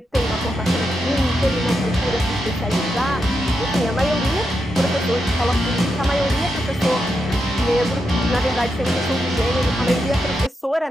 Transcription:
0.15 fingered electric bass D1, distorted electric guitar D2 A2 D3, tonewheel organ D4 A4 E5, kick, crash
0.41 fingered electric bass D1, distorted electric guitar D2 A2, crash
0.66 fingered electric bass F1, distorted electric guitar F2 C3 F3, tonewheel organ F4 C5 G5, snare, crash
0.91 crash
1.17 fingered electric bass E1, distorted electric guitar E2 B2 E3, tonewheel organ D4 A4 E5, kick, crash
1.42 fingered electric bass A#1, distorted electric guitar A#2 F3 A#3, kick, crash
1.68 fingered electric bass D1, distorted electric guitar D2 A2, snare, crash
1.94 fingered electric bass D1, distorted electric guitar D2 A2 D3, kick, crash
2.19 fingered electric bass G1, distorted electric guitar G2 D3 G3, kick, crash
2.45 fingered electric bass D1, distorted electric guitar D2 A2, crash
2.70 fingered electric bass A1, distorted electric guitar A2 E3 A3, snare, crash
2.96 fingered electric bass D1, distorted electric guitar D2 A2, crash
3.22 fingered electric bass C2, distorted electric guitar C3 G3 C4, tonewheel organ G4, kick, crash
3.48 fingered electric bass A1, distorted electric guitar A2 E3 A3, kick, crash
3.73 fingered electric bass D1, distorted electric guitar D2 A2, snare, crash
3.99 fingered electric bass A#1, distorted electric guitar A#2 F3 A#3, kick, crash
4.24 fingered electric bass D1, distorted electric guitar D2 A2 D3, kick, crash
4.50 fingered electric bass D1, distorted electric guitar D2 A2, crash
4.75 fingered electric bass F1, distorted electric guitar F2 C3 F3, tonewheel organ F4 C5 G5, snare, crash
5.02 crash
5.27 fingered electric bass E1, distorted electric guitar E2 B2 E3, tonewheel organ D4 A4 E5, kick, crash
5.52 fingered electric bass A#1, distorted electric guitar A#2 F3 A#3, kick, crash
5.78 fingered electric bass D1, distorted electric guitar D2 A2, snare, crash
6.04 fingered electric bass D1, distorted electric guitar D2 A2 D3, kick, crash
6.30 fingered electric bass G1, distorted electric guitar G2 D3 G3, kick, crash
6.55 fingered electric bass D1, distorted electric guitar D2 A2, crash
6.80 fingered electric bass A1, distorted electric guitar A2 E3 A3, snare, crash
7.06 fingered electric bass D1, distorted electric guitar D2 A2, crash
7.32 fingered electric bass C2, distorted electric guitar C3 G3 C4, kick, crash
7.58 fingered electric bass A1, distorted electric guitar A2 E3 A3, kick, crash
7.83 fingered electric bass D1, distorted electric guitar D2 A2, snare
7.97 high tom
8.09 fingered electric bass A#1, distorted electric guitar A#2 F3 A#3, mid tom
8.22 floor tom
8.34 fingered electric bass D1, distorted electric guitar D2 A2 D3, kick, crash
8.60 fingered electric bass D1, distorted electric guitar D2 A2, crash
8.85 fingered electric bass F1, distorted electric guitar F2 C3 F3, tonewheel organ F4 C5 G5, snare, crash
9.12 crash
9.37 fingered electric bass E1, distorted electric guitar E2 B2 E3, tonewheel organ D4 A4 E5, kick, crash
9.62 fingered electric bass A#1, distorted electric guitar A#2 F3 A#3, kick, crash
9.88 fingered electric bass D1, distorted electric guitar D2 A2, snare, crash
10.13 fingered electric bass D1, distorted electric guitar D2 A2 D3, kick, crash
10.39 fingered electric bass G1, distorted electric guitar G2 D3 G3, kick, crash

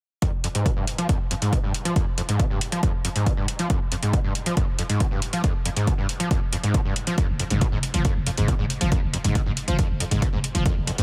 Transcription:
0.22 acid bass F2, kick, closed hi-hat
0.44 acid bass F2, closed hi-hat
0.55 acid bass G#2, closed hi-hat
0.66 acid bass C3, kick, closed hi-hat
0.76 acid bass G2
0.87 closed hi-hat
0.98 acid bass F3, closed hi-hat
1.09 acid bass F2, kick, closed hi-hat
1.31 acid bass F2, closed hi-hat
1.42 acid bass G#2, closed hi-hat
1.53 acid bass C3, kick, closed hi-hat
1.64 acid bass G2
1.74 closed hi-hat
1.85 acid bass F3, closed hi-hat
1.96 acid bass F2, kick, closed hi-hat
2.18 acid bass F2, closed hi-hat
2.29 acid bass G#2, closed hi-hat
2.39 acid bass C3, kick, closed hi-hat
2.50 acid bass G2
2.61 closed hi-hat
2.72 acid bass F3, closed hi-hat
2.83 acid bass F2, kick, closed hi-hat
3.05 acid bass F2, closed hi-hat
3.16 acid bass G#2, closed hi-hat
3.26 acid bass C3, kick, closed hi-hat
3.37 acid bass G2
3.48 closed hi-hat
3.59 acid bass F3, closed hi-hat
3.70 acid bass F2, kick, closed hi-hat
3.92 acid bass F2, closed hi-hat
4.03 acid bass G#2, closed hi-hat
4.13 acid bass C3, kick, closed hi-hat
4.24 acid bass G2
4.35 closed hi-hat
4.46 acid bass F3, closed hi-hat
4.57 acid bass F2, kick, closed hi-hat
4.79 acid bass F2, closed hi-hat
4.89 acid bass G#2, closed hi-hat
5.00 acid bass C3, kick, closed hi-hat
5.11 acid bass G2
5.22 closed hi-hat
5.33 acid bass F3, closed hi-hat
5.44 acid bass F2, kick, closed hi-hat
5.65 acid bass F2, closed hi-hat
5.76 acid bass G#2, closed hi-hat
5.87 acid bass C3, kick, closed hi-hat
5.98 acid bass G2
6.09 closed hi-hat
6.20 acid bass F3, closed hi-hat
6.31 acid bass F2, kick, closed hi-hat
6.52 acid bass F2, closed hi-hat
6.63 acid bass G#2, closed hi-hat
6.74 acid bass C3, kick, closed hi-hat
6.85 acid bass G2
6.96 closed hi-hat
7.07 acid bass F3, closed hi-hat
7.18 acid bass F2, kick, closed hi-hat
7.29 808-style bass F1
7.40 acid bass F2, closed hi-hat
7.50 808-style bass F1, acid bass G#2, closed hi-hat
7.61 acid bass C3, kick, closed hi-hat
7.72 808-style bass F1, acid bass G#2
7.83 closed hi-hat
7.94 808-style bass F1, acid bass F3, closed hi-hat
8.05 acid bass F2, kick, closed hi-hat
8.16 808-style bass F1
8.26 acid bass F2, closed hi-hat
8.37 808-style bass F1, acid bass G#2, closed hi-hat
8.48 acid bass C3, kick, closed hi-hat
8.59 808-style bass F1, acid bass G#2
8.70 closed hi-hat
8.81 808-style bass F1, acid bass F3, closed hi-hat
8.92 acid bass F2, kick, closed hi-hat
9.03 808-style bass F1
9.13 acid bass F2, closed hi-hat
9.24 808-style bass F1, acid bass G#2, closed hi-hat
9.35 acid bass C3, kick, closed hi-hat
9.46 808-style bass F1, acid bass G#2
9.57 closed hi-hat
9.68 808-style bass F1, acid bass F3, closed hi-hat
9.79 acid bass F2, kick, closed hi-hat
9.90 808-style bass F1
10.00 acid bass F2, closed hi-hat
10.11 808-style bass F1, acid bass G#2, closed hi-hat
10.22 acid bass C3, kick, closed hi-hat
10.33 808-style bass F1, acid bass G#2
10.44 closed hi-hat
10.55 808-style bass F1, acid bass F3, closed hi-hat
10.65 acid bass F2, kick, closed hi-hat, riser
10.77 808-style bass F1
10.87 acid bass F2, closed hi-hat
10.98 808-style bass F1, acid bass G#2, closed hi-hat

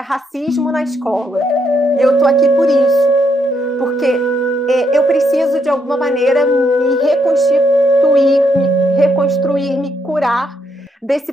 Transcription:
0.48 singing bowl B3
1.34 xiao D5
1.41 xiao F#5
1.50 xiao D5
1.56 xiao F#5
1.66 xiao D5
1.85 xiao D5
1.94 xiao C#5
3.44 xiao C#5
3.51 xiao B4
4.88 xiao C#5
5.86 xiao B4
7.00 xiao D5
7.08 xiao C#5
8.55 singing bowl F#3

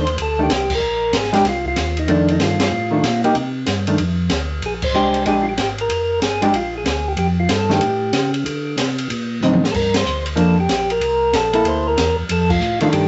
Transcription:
Already playing: tonewheel organ D#2 C5
0.07 ride
0.18 tonewheel organ D2 A4, kick, ride
0.39 hollow-body jazz guitar D#3 A3 D4, tonewheel organ G4
0.49 tonewheel organ C2, kick, snare, hi-hat pedal, ride
0.55 tonewheel organ G4
0.70 kick, crash
0.75 tonewheel organ A#4
0.80 tonewheel organ A#1
1.13 tonewheel organ G#1, kick, snare, hi-hat pedal, ride
1.18 tonewheel organ G#4
1.24 snare
1.33 hollow-body jazz guitar G#3 D4 G4, snare, ride
1.37 tonewheel organ G4
1.45 tonewheel organ C2, kick, snare, ride
1.49 tonewheel organ F4
1.65 tonewheel organ F4, kick
1.76 tonewheel organ D#2, snare, hi-hat pedal, ride
1.97 tonewheel organ D#4, ride
2.08 tonewheel organ F2 D4, hollow-body jazz guitar D#3 A3 D4, kick, ride
2.28 tonewheel organ D#4, ride
2.40 tonewheel organ G2 F4, kick, snare, hi-hat pedal, ride
2.60 snare, ride
2.64 tonewheel organ F4
2.71 tonewheel organ A2
2.91 hollow-body jazz guitar D#3 A3 D4
3.03 tonewheel organ A#2, kick, snare, hi-hat pedal, ride
3.24 hollow-body jazz guitar A#3 D#4 G4, ride
3.35 tonewheel organ C3, kick, ride
3.66 tonewheel organ G2, kick, snare, hi-hat pedal, ride
3.87 hollow-body jazz guitar D#3 A3 D4, ride
3.98 tonewheel organ F2, kick, ride
4.30 tonewheel organ D2, kick, snare, hi-hat pedal, ride
4.62 tonewheel organ A#1 G#4, kick, ride
4.82 tonewheel organ C5, kick, crash
4.94 tonewheel organ C2, hollow-body jazz guitar G#3 D4 G4, hi-hat pedal
5.14 ride
5.26 tonewheel organ A#1 G#4, hollow-body jazz guitar G#3 D4 G4, kick, ride
5.42 tonewheel organ F4
5.49 tonewheel organ G4
5.58 tonewheel organ G#1 G4, kick, snare, hi-hat pedal, ride
5.78 tonewheel organ A#4, ride
5.89 tonewheel organ F1, kick, ride
6.21 tonewheel organ G1 G#4, kick, snare, hi-hat pedal, ride
6.42 hollow-body jazz guitar G#3 D4 G4, tonewheel organ G4, ride
6.53 tonewheel organ A#1 F4, kick, ride
6.77 tonewheel organ G#4
6.85 tonewheel organ D2, kick, snare, hi-hat pedal, ride
7.08 tonewheel organ G4
7.17 tonewheel organ F2 G4, kick, ride
7.40 tonewheel organ F4
7.49 tonewheel organ G2 A4, kick, snare, hi-hat pedal, ride
7.69 hollow-body jazz guitar D#3 A3 D4, tonewheel organ G4, snare
7.81 tonewheel organ A2, kick, ride
8.13 tonewheel organ C#3, kick, snare, hi-hat pedal, ride
8.34 ride
8.45 tonewheel organ D3, kick, ride
8.77 tonewheel organ C3, kick, snare, hi-hat pedal, ride
8.98 ride
9.10 tonewheel organ A#2, kick, ride
9.41 tonewheel organ A2, hollow-body jazz guitar D3 F#3 C4 D#4, hi-hat pedal
9.53 high tom
9.64 snare
9.72 tonewheel organ G2 A4, kick, crash
9.76 tonewheel organ A#4
9.94 tonewheel organ C5, snare, ride
10.06 tonewheel organ D2, hi-hat pedal
10.26 ride
10.36 tonewheel organ F2, hollow-body jazz guitar F3 A#3 D4, kick, ride
10.41 tonewheel organ A4
10.60 tonewheel organ G4
10.69 tonewheel organ A#1 G4, kick, snare, hi-hat pedal, ride
10.90 tonewheel organ A#4, ride
11.01 tonewheel organ C2, kick, ride
11.33 tonewheel organ A#1 A4, kick, snare, hi-hat pedal, ride
11.53 hollow-body jazz guitar A#3 E4 A4, ride
11.65 tonewheel organ D2 C5, kick, ride
11.87 tonewheel organ A#4
11.97 tonewheel organ E2, kick, snare, hi-hat pedal, ride
12.17 tonewheel organ E2
12.29 tonewheel organ F2 A4, kick, ride
12.50 tonewheel organ F4, kick, crash
12.61 tonewheel organ A2, hi-hat pedal
12.80 tonewheel organ A2 F4, hollow-body jazz guitar D#3 A3 D4, ride
12.93 tonewheel organ G2 G4, kick, ride

